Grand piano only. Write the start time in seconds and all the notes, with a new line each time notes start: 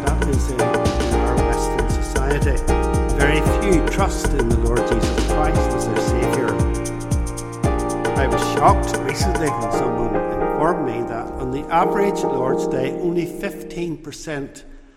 Already playing: A#2 F3 D4 G4 G#4 A4 A#4 C5
0.59 A#2 F3 D4 G4 G#4 D5
1.11 A#2 F3 D4 G4 G#4 A#4
1.37 F3 D#4 G4 G#4 A#4
2.68 F3 D#4 G4 G#4 A#4
3.20 F3 D#4 G4 G#4 A#4
3.46 F3 D#4 G4 G#4 C5
4.76 F3 D#4 G4 G#4 C5
5.29 F3 D#4 G4 G#4 C5
5.55 A#2 F3 D4 G4 G#4 C5
5.96 A#2 F3 D4 G4 G#4 C5
6.22 A#2 F3 D4 G4 G#4 A#4
7.63 A#2 F3 D4 G4 G#4 D5
8.05 A#2 F3 D4 G4 G#4 A#4
8.31 A#2 F3 D4 G4 G#4 D5
9.21 F5 G#5
9.47 G#5 C6
9.62 D5 F5
9.72 F3 D#4 G4 G#4 A#4
10.13 F3 D#4 G4 G#4 C5
10.40 F3 D#4 G4 G#4 A#4
11.81 F3 D#4 G4 G#4 A#4
12.22 F3 D#4 G4 G#4 A#4
12.48 F3 D#4 G4 G#4 A#4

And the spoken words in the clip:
That is in, in our Western society. Very few trust in the Lord Jesus Christ as their Saviour. I was shocked recently when someone informed me that on the average Lord's Day, only 15%